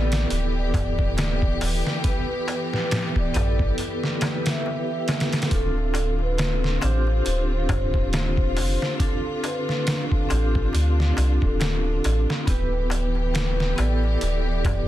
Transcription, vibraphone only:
Already playing: B3 E4 G4 A4 B4
2.04 B3 E4 G4
2.08 B4
3.34 B3 E4 G4 A4
4.20 B3 E4 G4
4.25 B4
5.50 C4 D4 F4
5.55 A4
6.81 C4 D4 F4
6.86 G4
8.98 C4 D4 F4
9.03 A4
10.29 C4 D4 F4
10.33 G4
12.46 B3 E4 G4
12.51 B4
13.76 B3 E4 G4
13.81 A4

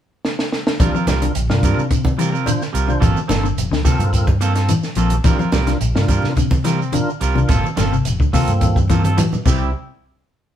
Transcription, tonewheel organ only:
0.79 D4 F4 A#4
1.21 D4 F4 A#4
1.49 D4 F4 A#4
2.46 D4 F4 C5
2.88 D4 F4 C5
3.84 C4 F4 A4 A#4
5.25 D4 F4 A#4
5.67 D4 F4 A#4
5.95 D4 F4 A#4
6.93 D4 F4 A#4
7.35 D4 F4 A#4
8.33 A#3 C4 F4 A4
9.46 C4 E4 G4

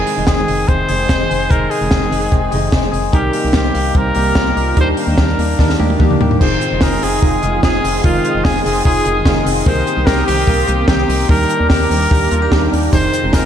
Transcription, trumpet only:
Already playing: G#4
0.27 G#4
0.68 C5
1.50 A#4
1.70 G#4
3.14 G4
3.56 G4
3.97 A#4
4.80 C5
5.01 A#4
6.40 C5
6.82 A#4
7.03 G#4
7.63 G#4
8.04 F4
8.44 G#4
8.64 G#4
8.85 G#4
9.67 C5
10.06 A#4
10.27 G4
10.88 G4
11.30 A#4
11.70 A#4
12.93 C5
13.34 A#4

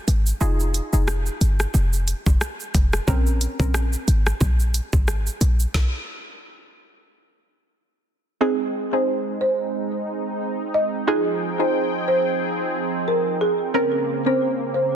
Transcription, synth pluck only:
0.41 D#4 F4 G#4
0.93 D#4 F4 G#4
3.07 C4 C#4 A#4
3.59 C4 C#4 A#4
8.41 C4 D#4 G#4
8.93 C4 D#4 G#4
11.07 D#4 F4 G#4
11.59 D#4 F4 G#4
13.74 C4 C#4 A#4
14.26 C4 C#4 A#4

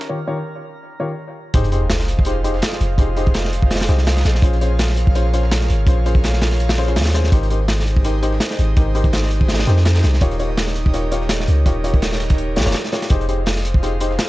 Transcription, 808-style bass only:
1.54 F1
2.81 F1
2.98 F1
3.89 C2
4.25 A#1
4.42 A#1
5.07 A#1
5.70 G#1
5.87 A#1
6.96 D#2
7.32 G#1
8.59 G#1
8.77 G#1
9.67 F2
10.04 C2
10.22 D#1
10.86 D#1
11.48 C#2
11.66 D#1
12.57 C#2
12.66 F1
13.10 F1

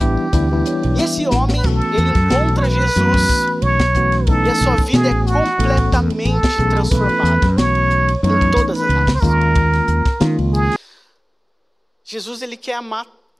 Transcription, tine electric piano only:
0.00 E3 G3 B3 D4 E4
0.33 E3 G3 B3 D4 E4
0.52 E3 G3 B3 D4 E4
0.67 C#5
0.99 E5
1.32 F#5
1.64 E3 A3 B3 C#4 F#4
2.29 E3 A3 B3 C#4 F#4
2.96 E3 A3 B3 C#4 F#4
3.95 E3 A3 B3 C#4 F#4
4.27 E3 A3 B3 C#4 D#4
4.94 E3 A3 B3 C#4 F#4
5.59 E3 A3 B3 C#4 A4
6.58 E3 A3 B3 C#4 G#4
6.91 E3 A3 B3 C#4 A4
7.58 E3 A3 B3 C#4 F#4
8.23 E3 A3 B3 C#4 D#4
9.22 D#3 G#3 A#3 C#4 F4
10.20 D#3 G#3 A#3 C#4 F4

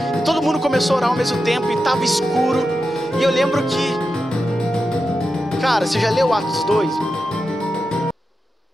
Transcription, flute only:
Already playing: G#4
0.73 G#4
1.93 A#4
3.11 C5
3.71 G#4
4.30 A#4
5.51 G4
7.32 A4
7.91 A#4

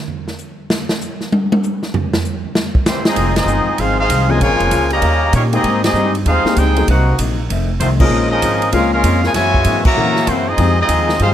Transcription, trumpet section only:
2.87 A#3 E4 G4 C5
3.07 C4 F4 G#4 D#5
3.38 C4 F4 G#4 D#5
3.80 D#4 G#4 C5 F5
4.00 D#4 G#4 C5 F5
4.30 F4 C5 D#5 G#5
4.42 F4 A#4 C#5 G#5
4.93 G4 C#5 D#5 A#5
5.35 A#3 D#4 G4 C#5
5.54 C4 G4 G#4 D#5
5.84 C4 G4 G#4 D#5
6.27 D#4 G#4 C5 F5
6.57 D#4 G#4 C5 G5
6.89 D#4 A#4 C5 F#5
7.80 A3 D#4 F4 C5
8.00 C#4 G#4 A#4 D#5
8.31 C#4 G#4 A#4 D#5
8.73 C#4 G#4 A#4 F5
8.93 C#4 G#4 A#4 F5
9.25 F4 A#4 C#5 G#5
9.35 F#4 C#5 E5 G#5
9.86 F#4 C#5 E5 A#5
10.29 A#3 E4 F#4 C5
10.49 C4 F4 G#4 D#5
10.81 C4 F4 G#4 D#5
11.22 D#4 G#4 C5 F5

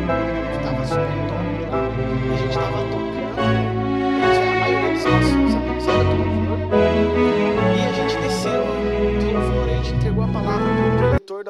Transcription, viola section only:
Already playing: E4
0.08 C5
0.90 B4
1.72 G4 C5
3.38 F#4 C#5
4.22 F#4 C#5
5.05 F#4 B4
5.88 F#4 B4
6.72 G#4 B4
7.14 G#4 B4
7.57 A4 C#5
8.45 G#4 B4
9.34 F#4 B4
10.24 E4 B4
11.13 C#4 A4

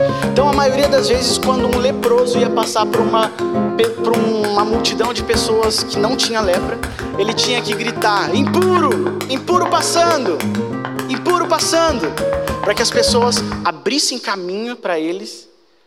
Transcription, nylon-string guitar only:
Already playing: C#3
0.09 C5
0.23 G#3 A#4
0.37 G4
0.54 G#4
0.68 C#3 C#4
0.84 F4
0.98 G#4
1.13 F2 G#4
1.29 G4
1.44 G#3 G#4
1.59 A#4
1.73 G#4
1.89 F2 C4
2.19 C4
2.32 F2 C3 F3 G#3 C4 F4
2.49 F3 G#3 C4 F4
2.63 muted nylon-string guitar stroke
2.79 F3 G#3 C4 F4
2.93 F2 C3 F3 G#3 C4 F4
3.09 F3 G#3 C4 F4
3.24 muted nylon-string guitar stroke
3.39 F3 G#3 C4 F4
3.53 F2 C3 F3 G#3 C4 F4
3.68 F3 G#3 C4 F4
3.82 muted nylon-string guitar stroke
3.97 F3 G#3 C4 F4
4.12 F2 C3 F3 G#3 C4 F4
4.27 F3 G#3 C4 F4
4.41 muted nylon-string guitar stroke
4.56 F3 G#3 C4 F4
4.71 D#3 A#3 C4 G4
4.87 A#3 C4 G4
5.02 muted nylon-string guitar stroke
5.18 A#3 C4 G4
5.33 D#3 A#3 C4 G4
5.48 A#3 C4 G4
5.63 muted nylon-string guitar stroke
5.79 A#3 C4 G4
5.93 D#3 A#3 C4 G4
6.09 A#3 C4 G4
6.25 muted nylon-string guitar stroke
6.39 A#3 C4 G4
6.54 D#3 A#3 C4 G4
6.70 A#3 G4
6.84 muted nylon-string guitar stroke
7.00 A#3 C4 G4
7.13 D#3 C5
7.29 F4
7.37 A#4
7.45 G#4
7.67 G#4
7.74 G4
7.96 F4
8.04 G4
8.27 F4
8.33 G#2 D#4
9.51 A#2 A#3 C#4 F4
9.76 G4
9.83 G#4
10.06 A#4
10.11 C5
10.41 G#2
10.56 A#2 A#4
10.70 C3 G4
10.96 G#4
11.03 G4
11.62 G4
11.88 D#3 A#4
12.20 C#5
12.35 F4
12.49 C5
12.94 C#5
13.08 G#2 A#4
13.38 G#4

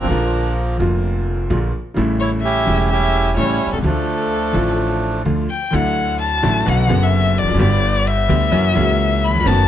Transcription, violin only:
Already playing: A#4
2.20 C#5
2.42 E5
2.91 E5
3.37 C#5
3.73 A4
3.84 A4
5.50 G5
5.75 F#5
6.21 A5
6.68 F#5
7.03 E5
7.38 D5
7.62 D5
8.07 E5
9.25 B5
9.47 A5

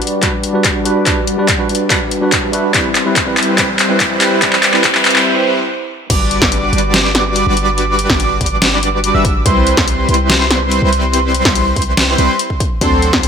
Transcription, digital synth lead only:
6.10 D6
6.42 D6
6.73 D6
7.47 D6
8.10 D6
8.41 D6
9.14 E6
9.46 C6
9.77 C6
10.09 C6
10.82 C6
11.45 C6
11.76 C6
12.18 C6
12.81 C6
13.13 C6

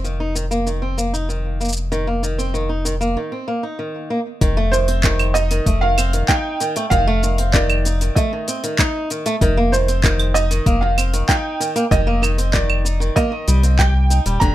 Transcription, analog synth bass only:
Already playing: F1
4.41 F1
5.66 F1
6.91 F1
9.41 F1
10.66 F1
11.91 F1
13.48 C2
14.26 D#1
14.41 F1

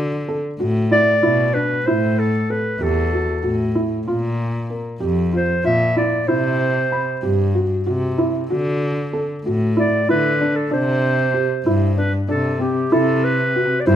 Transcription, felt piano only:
0.29 A4
0.60 F#4
0.91 E4
1.23 E4
1.55 D4
1.88 E4
2.50 A4
2.81 G4
3.13 F#4
3.43 F#4
3.75 E4
4.08 F4
4.70 A#4
5.00 G4
5.33 F4
5.64 F4
5.97 E4
6.28 E4
6.92 B5
7.23 G4
7.55 F#4
7.86 F#4
8.18 E4
8.50 F#4
9.13 A4
9.46 F#4
9.77 E4
10.09 E4
10.41 D4
10.71 D4
11.34 G4
11.66 E4
11.97 D4
12.29 D4
12.60 C4
12.92 E4
13.56 F#4
13.87 E4

